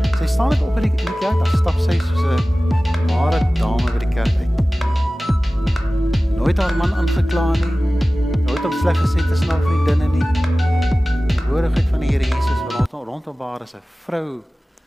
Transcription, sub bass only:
0, 0, Header, 1, 2, 480
1, 0, Start_track
1, 0, Tempo, 468750
1, 1577, Time_signature, 4, 2, 24, 8
1, 13166, End_track
2, 0, Start_track
2, 0, Title_t, "Sub bass"
2, 0, Program_c, 0, 38
2, 0, Note_on_c, 0, 35, 97
2, 603, Note_off_c, 0, 35, 0
2, 611, Note_on_c, 0, 33, 75
2, 839, Note_off_c, 0, 33, 0
2, 1339, Note_on_c, 0, 40, 98
2, 3387, Note_off_c, 0, 40, 0
2, 3398, Note_on_c, 0, 35, 100
2, 3486, Note_off_c, 0, 35, 0
2, 3494, Note_on_c, 0, 33, 101
2, 4201, Note_off_c, 0, 33, 0
2, 4208, Note_on_c, 0, 33, 77
2, 4821, Note_off_c, 0, 33, 0
2, 4831, Note_on_c, 0, 37, 75
2, 5158, Note_off_c, 0, 37, 0
2, 5415, Note_on_c, 0, 31, 94
2, 5785, Note_off_c, 0, 31, 0
2, 5801, Note_on_c, 0, 31, 94
2, 6984, Note_off_c, 0, 31, 0
2, 7005, Note_on_c, 0, 35, 96
2, 7325, Note_off_c, 0, 35, 0
2, 7336, Note_on_c, 0, 35, 95
2, 8284, Note_off_c, 0, 35, 0
2, 8298, Note_on_c, 0, 33, 79
2, 8523, Note_off_c, 0, 33, 0
2, 9016, Note_on_c, 0, 40, 98
2, 11065, Note_off_c, 0, 40, 0
2, 11086, Note_on_c, 0, 35, 107
2, 11170, Note_off_c, 0, 35, 0
2, 11176, Note_on_c, 0, 33, 99
2, 11885, Note_off_c, 0, 33, 0
2, 11901, Note_on_c, 0, 33, 79
2, 12508, Note_off_c, 0, 33, 0
2, 12526, Note_on_c, 0, 37, 77
2, 12845, Note_off_c, 0, 37, 0
2, 13100, Note_on_c, 0, 31, 99
2, 13166, Note_off_c, 0, 31, 0
2, 13166, End_track
0, 0, End_of_file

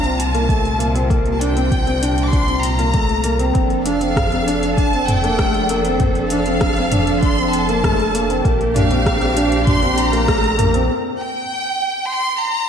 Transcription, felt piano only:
0, 0, Header, 1, 2, 480
1, 0, Start_track
1, 0, Tempo, 612245
1, 861, Time_signature, 4, 2, 24, 8
1, 9944, End_track
2, 0, Start_track
2, 0, Title_t, "Felt piano"
2, 0, Program_c, 0, 0
2, 23, Note_on_c, 0, 60, 68
2, 202, Note_off_c, 0, 60, 0
2, 266, Note_on_c, 0, 58, 73
2, 354, Note_off_c, 0, 58, 0
2, 383, Note_on_c, 0, 57, 83
2, 562, Note_off_c, 0, 57, 0
2, 616, Note_on_c, 0, 58, 74
2, 708, Note_off_c, 0, 58, 0
2, 743, Note_on_c, 0, 60, 70
2, 832, Note_off_c, 0, 60, 0
2, 860, Note_on_c, 0, 58, 88
2, 1040, Note_off_c, 0, 58, 0
2, 1102, Note_on_c, 0, 62, 78
2, 1192, Note_off_c, 0, 62, 0
2, 1225, Note_on_c, 0, 60, 71
2, 1403, Note_off_c, 0, 60, 0
2, 1464, Note_on_c, 0, 60, 74
2, 1553, Note_off_c, 0, 60, 0
2, 1580, Note_on_c, 0, 62, 77
2, 1760, Note_off_c, 0, 62, 0
2, 1821, Note_on_c, 0, 62, 80
2, 1911, Note_off_c, 0, 62, 0
2, 1939, Note_on_c, 0, 60, 70
2, 2119, Note_off_c, 0, 60, 0
2, 2185, Note_on_c, 0, 58, 71
2, 2274, Note_off_c, 0, 58, 0
2, 2304, Note_on_c, 0, 57, 81
2, 2483, Note_off_c, 0, 57, 0
2, 2537, Note_on_c, 0, 58, 74
2, 2628, Note_off_c, 0, 58, 0
2, 2657, Note_on_c, 0, 60, 68
2, 2748, Note_off_c, 0, 60, 0
2, 2773, Note_on_c, 0, 60, 89
2, 2956, Note_off_c, 0, 60, 0
2, 3020, Note_on_c, 0, 62, 78
2, 3110, Note_off_c, 0, 62, 0
2, 3138, Note_on_c, 0, 60, 68
2, 3319, Note_off_c, 0, 60, 0
2, 3383, Note_on_c, 0, 60, 68
2, 3472, Note_off_c, 0, 60, 0
2, 3503, Note_on_c, 0, 62, 77
2, 3682, Note_off_c, 0, 62, 0
2, 3745, Note_on_c, 0, 62, 84
2, 3833, Note_off_c, 0, 62, 0
2, 3868, Note_on_c, 0, 60, 70
2, 4045, Note_off_c, 0, 60, 0
2, 4105, Note_on_c, 0, 58, 74
2, 4193, Note_off_c, 0, 58, 0
2, 4226, Note_on_c, 0, 57, 79
2, 4404, Note_off_c, 0, 57, 0
2, 4467, Note_on_c, 0, 58, 76
2, 4555, Note_off_c, 0, 58, 0
2, 4589, Note_on_c, 0, 60, 71
2, 4676, Note_off_c, 0, 60, 0
2, 4711, Note_on_c, 0, 60, 94
2, 4887, Note_off_c, 0, 60, 0
2, 4951, Note_on_c, 0, 62, 77
2, 5037, Note_off_c, 0, 62, 0
2, 5067, Note_on_c, 0, 60, 70
2, 5244, Note_off_c, 0, 60, 0
2, 5310, Note_on_c, 0, 60, 74
2, 5396, Note_off_c, 0, 60, 0
2, 5427, Note_on_c, 0, 62, 80
2, 5605, Note_off_c, 0, 62, 0
2, 5671, Note_on_c, 0, 62, 82
2, 5757, Note_off_c, 0, 62, 0
2, 5789, Note_on_c, 0, 60, 74
2, 5966, Note_off_c, 0, 60, 0
2, 6028, Note_on_c, 0, 58, 76
2, 6115, Note_off_c, 0, 58, 0
2, 6148, Note_on_c, 0, 57, 86
2, 6325, Note_off_c, 0, 57, 0
2, 6386, Note_on_c, 0, 58, 77
2, 6474, Note_off_c, 0, 58, 0
2, 6506, Note_on_c, 0, 60, 71
2, 6594, Note_off_c, 0, 60, 0
2, 6619, Note_on_c, 0, 58, 95
2, 6800, Note_off_c, 0, 58, 0
2, 6860, Note_on_c, 0, 62, 85
2, 6950, Note_off_c, 0, 62, 0
2, 6982, Note_on_c, 0, 60, 74
2, 7161, Note_off_c, 0, 60, 0
2, 7220, Note_on_c, 0, 60, 76
2, 7310, Note_off_c, 0, 60, 0
2, 7340, Note_on_c, 0, 62, 85
2, 7520, Note_off_c, 0, 62, 0
2, 7584, Note_on_c, 0, 62, 81
2, 7673, Note_off_c, 0, 62, 0
2, 7700, Note_on_c, 0, 60, 79
2, 7880, Note_off_c, 0, 60, 0
2, 7933, Note_on_c, 0, 58, 80
2, 8026, Note_off_c, 0, 58, 0
2, 8056, Note_on_c, 0, 57, 89
2, 8238, Note_off_c, 0, 57, 0
2, 8296, Note_on_c, 0, 58, 87
2, 8388, Note_off_c, 0, 58, 0
2, 8420, Note_on_c, 0, 60, 78
2, 8510, Note_off_c, 0, 60, 0
2, 9944, End_track
0, 0, End_of_file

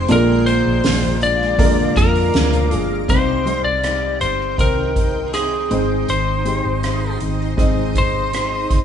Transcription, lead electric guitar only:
0, 0, Header, 1, 2, 480
1, 0, Start_track
1, 0, Tempo, 750000
1, 56, Time_signature, 4, 2, 24, 8
1, 5662, End_track
2, 0, Start_track
2, 0, Title_t, "Lead electric guitar"
2, 0, Program_c, 0, 29
2, 0, Note_on_c, 0, 72, 91
2, 74, Note_off_c, 0, 72, 0
2, 78, Note_on_c, 0, 70, 90
2, 296, Note_on_c, 0, 72, 87
2, 314, Note_off_c, 0, 70, 0
2, 784, Note_off_c, 0, 72, 0
2, 787, Note_on_c, 0, 74, 84
2, 1262, Note_on_c, 0, 70, 91
2, 1716, Note_off_c, 0, 74, 0
2, 1774, Note_off_c, 0, 70, 0
2, 1774, Note_on_c, 0, 68, 91
2, 1983, Note_on_c, 0, 72, 74
2, 2000, Note_off_c, 0, 68, 0
2, 2330, Note_off_c, 0, 72, 0
2, 2333, Note_on_c, 0, 74, 77
2, 2692, Note_off_c, 0, 74, 0
2, 2695, Note_on_c, 0, 72, 73
2, 2918, Note_off_c, 0, 72, 0
2, 2948, Note_on_c, 0, 70, 74
2, 3414, Note_off_c, 0, 70, 0
2, 3416, Note_on_c, 0, 68, 66
2, 3903, Note_on_c, 0, 72, 67
2, 3910, Note_off_c, 0, 68, 0
2, 4594, Note_off_c, 0, 72, 0
2, 5108, Note_on_c, 0, 72, 78
2, 5662, Note_off_c, 0, 72, 0
2, 5662, End_track
0, 0, End_of_file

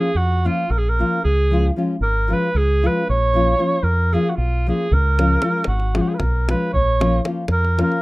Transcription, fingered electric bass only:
0, 0, Header, 1, 2, 480
1, 0, Start_track
1, 0, Tempo, 524934
1, 1127, Time_signature, 7, 3, 24, 8
1, 7327, End_track
2, 0, Start_track
2, 0, Title_t, "Fingered electric bass"
2, 0, Program_c, 0, 33
2, 137, Note_on_c, 0, 41, 70
2, 434, Note_off_c, 0, 41, 0
2, 642, Note_on_c, 0, 34, 91
2, 937, Note_off_c, 0, 34, 0
2, 1142, Note_on_c, 0, 37, 82
2, 1550, Note_off_c, 0, 37, 0
2, 1835, Note_on_c, 0, 32, 78
2, 2127, Note_off_c, 0, 32, 0
2, 2328, Note_on_c, 0, 37, 79
2, 2622, Note_off_c, 0, 37, 0
2, 2830, Note_on_c, 0, 34, 93
2, 3235, Note_off_c, 0, 34, 0
2, 3502, Note_on_c, 0, 41, 75
2, 3798, Note_off_c, 0, 41, 0
2, 4005, Note_on_c, 0, 35, 83
2, 4299, Note_off_c, 0, 35, 0
2, 4494, Note_on_c, 0, 37, 95
2, 4903, Note_off_c, 0, 37, 0
2, 5189, Note_on_c, 0, 32, 78
2, 5483, Note_off_c, 0, 32, 0
2, 5684, Note_on_c, 0, 35, 74
2, 5978, Note_off_c, 0, 35, 0
2, 6166, Note_on_c, 0, 34, 84
2, 6576, Note_off_c, 0, 34, 0
2, 6843, Note_on_c, 0, 41, 69
2, 7144, Note_off_c, 0, 41, 0
2, 7327, End_track
0, 0, End_of_file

